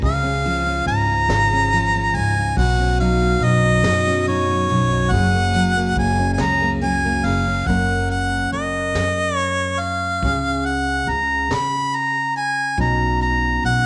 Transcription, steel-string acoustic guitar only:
Already playing: C#4
0.03 C#3 G#4
0.24 C#4
0.45 F3 F4
0.66 C#4
0.88 G#2
1.09 F4
1.31 C#3 G#4
1.53 C#4
1.73 F3 F4
1.95 C#4
2.17 G#2
2.38 F4
2.59 B2 F#4
2.79 C#4
3.00 F#3 D#4
3.22 C#4
3.43 F#2
3.65 D#4
3.85 B2 F#4
4.07 C#4
4.28 F#3 D#4
4.49 C#4
4.70 F#2
4.92 D#4
5.13 F#2 G#4
5.34 A#3
5.55 F#3 C#4
5.76 A#3
5.96 C#3
6.19 C#4
6.39 F#2 G#4
6.61 A#3
6.82 F#3 C#4
7.05 A#3
7.25 C#3
7.48 C#4
7.68 F#2 A#3 C#4 A#4
8.53 A#4
8.96 muted steel-string acoustic guitar stroke
10.24 C#3 C#4 G#4
11.10 G#4
11.51 muted steel-string acoustic guitar stroke
12.79 B2 C#4 D#4 F#4
13.65 F#4

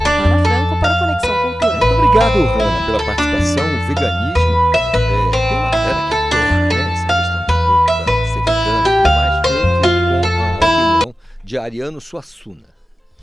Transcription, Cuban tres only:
0.05 D4
0.45 A4
0.84 F5
1.23 B4
1.62 E5
1.81 B4
2.21 C4
2.60 E4
2.99 A4
3.18 D4
3.58 A4
3.96 F5
4.35 B4
4.74 E5
4.94 B4
5.33 C4
5.72 E4
6.11 A4
6.31 D4
6.70 A4
7.09 F5
7.49 B4
7.88 E5
8.07 B4
8.47 E4
8.85 G4
9.05 F5
9.44 C5
9.83 F4
10.23 A4
10.62 E4
11.01 B4

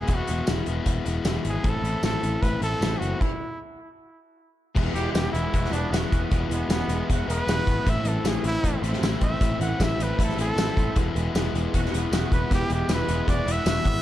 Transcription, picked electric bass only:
0.08 E1
0.29 E1
0.49 E1
0.68 E1
0.86 E1
1.06 E1
1.25 E1
1.45 G#1
1.64 A1
1.82 A1
2.03 A1
2.23 A1
2.42 A1
2.62 A1
2.81 A1
3.01 F#1
4.76 E1
4.94 E1
5.15 E1
5.34 E1
5.53 E1
5.72 E1
5.91 E1
6.12 E1
6.31 E1
6.50 E1
6.69 E1
6.88 E1
7.10 E1
7.28 E1
7.47 E1
7.66 G#1
7.87 A1
8.04 A1
8.24 A1
8.44 A1
8.63 A1
8.82 A1
9.02 A1
9.21 A1
9.41 A1
9.60 A1
9.80 A1
9.98 A1
10.19 A1
10.37 A1
10.56 A1
10.77 A1
10.96 E1
11.16 E1
11.35 E1
11.54 E1
11.74 E1
11.93 E1
12.12 E1
12.32 E1
12.51 E1
12.70 E1
12.89 E1
13.09 E1
13.28 E1
13.46 E1
13.66 E1
13.85 G#1

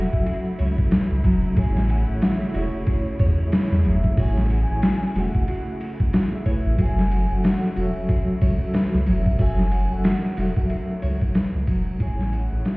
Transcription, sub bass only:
Already playing: E1
0.60 C#2
1.11 C#2
1.24 E1
1.57 A1
2.09 A1
2.55 E1
3.20 E2
3.71 E2
3.85 E1
4.18 A1
4.70 A1
5.15 E1
6.66 A1
6.79 F#1
7.31 F#1
7.77 E1
8.42 C#2
8.94 C#2
9.07 E1
9.39 F#1
9.92 F#1
10.38 E1
11.03 C#2
11.55 C#2
11.68 E1
12.00 A1
12.52 A1

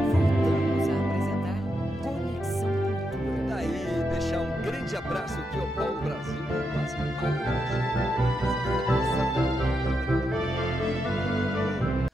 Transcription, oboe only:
0.14 C6
0.90 B5
2.40 G4
2.64 F4
2.88 G4
3.11 A4
3.84 G4
5.28 B4
5.54 A4
5.77 G4
6.00 F4
7.46 E4
8.17 D4
8.41 G4
8.65 F4
8.88 E4
9.59 G4
10.31 A4
11.05 B4
11.81 C5

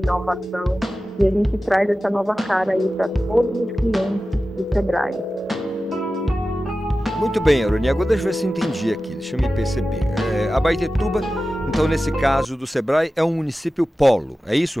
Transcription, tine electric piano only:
0.00 F#3 E4 G#4
0.05 A4
2.73 F#3 E4 G#4
2.78 B4
3.13 F#3 E4 G#4
3.18 A4
4.57 F#4 B4
4.72 G#4 C#5
4.98 B4 E5
5.14 A4 D#5
5.37 G#4 C#5
5.51 G3 C#4 E4
5.56 A#4
5.88 G3 C#4 E4
5.93 F#4
6.24 F#3 E4
6.30 A3
7.81 F#3 E4 G#4
7.87 B4
8.20 F#3 E4 G#4
8.25 B4
9.39 F#3 E4 G#4
9.44 A4
10.95 F#3 E4 G#4
11.00 A4
11.33 F#3 E4 G#4
11.38 F#4
11.71 G3 C#4 E4
11.77 A#4

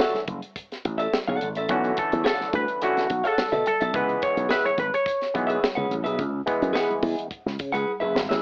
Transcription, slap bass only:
0.14 muted slap bass stroke
0.28 F#1
0.85 A1
1.28 B1
1.42 G#1
1.57 A1
1.69 B1
2.13 E2
2.41 muted slap bass stroke
2.53 D2
2.97 muted slap bass stroke
3.10 B1
3.52 B2
3.81 B1
3.94 C#2
4.37 B1
4.65 muted slap bass stroke
4.78 G#1
5.35 B1
5.77 C#2
5.91 A1
6.05 B1
6.19 C#2
6.62 F#2
6.90 muted slap bass stroke
7.03 E2
7.46 C#2
7.60 C#3
7.74 C#2
8.02 F#1
8.15 G#1
8.30 A1

